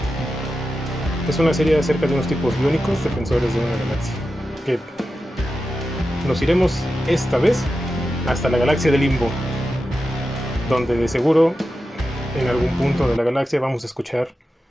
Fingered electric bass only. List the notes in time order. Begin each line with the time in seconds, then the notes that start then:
Already playing: C1
1.06 F1
2.49 C1
3.11 C1
3.32 C1
3.94 A#1
4.13 C1
5.38 C1
6.01 F1
6.42 C1
7.66 F1
9.11 C1
9.72 C1
9.94 C1
10.55 A#1
10.75 C1
11.99 C1
12.61 F1
13.02 C1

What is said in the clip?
Mm. Es una serie acerca de unos tipos biónicos defensores de una galaxia. Que nos iremos esta vez hasta la galaxia de Limbo, donde de seguro en algún punto de la galaxia vamos a escuchar